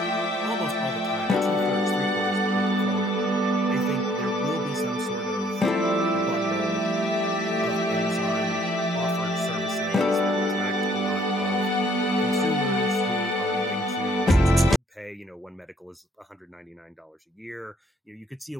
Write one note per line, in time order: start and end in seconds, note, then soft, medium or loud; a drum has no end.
0.00 1.28 F3 medium
0.00 1.28 G3 medium
0.00 1.29 A3 medium
0.00 1.29 C4 medium
0.00 1.30 E4 medium
0.00 1.31 F4 medium
0.00 1.32 A4 medium
0.00 14.31 D5 medium
0.00 1.29 E5 medium
0.00 1.29 G5 medium
0.00 14.31 D6 medium
1.30 5.60 G3 medium
1.30 5.62 G3 medium
1.30 5.62 B3 medium
1.30 5.62 D4 medium
1.30 5.62 A4 medium
1.30 3.47 F#5 medium
1.34 5.63 F#4 medium
1.34 5.64 A4 medium
5.62 9.94 F3 medium
5.62 9.93 G3 medium
5.62 9.94 A3 medium
5.62 9.94 C4 medium
5.62 9.95 E4 medium
5.62 9.94 E5 medium
5.66 9.95 F4 medium
5.66 9.94 G4 medium
5.66 9.96 A4 medium
9.94 14.26 G3 medium
9.94 14.26 B3 medium
9.94 14.27 D4 medium
9.94 14.26 A4 medium
9.94 14.26 F#5 medium
9.99 14.28 F#4 medium
9.99 14.29 A4 medium
14.28 14.65 F1 loud
14.28 14.76 F3 medium
14.28 14.68 G3 medium
14.28 14.68 C4 medium
14.28 14.69 E4 medium
14.28 14.69 F4 medium
14.28 14.76 A4 medium
14.28 14.69 A4 loud
14.28 14.76 E5 medium
14.28 14.76 G5 medium
14.28 14.76 E6 medium
14.28 kick loud
14.28 shaker soft
14.46 shaker soft
14.57 shaker medium
14.71 14.76 C2 loud
14.71 14.76 G3 medium
14.71 14.76 C4 medium
14.71 14.76 E4 medium
14.71 closed hi-hat medium